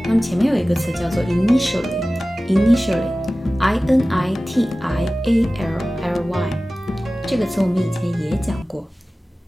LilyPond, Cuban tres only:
\new Staff \with { instrumentName = "Cuban tres" } { \time 4/4 \key f \minor \tempo 4 = 167 a'8 r4. c''8 f'8 a'8 c''8 | des''8 c''8 ees''8 e''8 f''8 bes'8 des''8 e''8~ | e''4 r2. | r8 aes'4 ees''4 c''4 g'8 |
ees'8 bes'4 ees'4 g'4 des'8~ | des'8 f'4 des''4 aes'4 e'8 | }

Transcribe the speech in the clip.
那么前面有一个词叫做 initially，initially，i n i t i a l l y，这个词我们以前也讲过。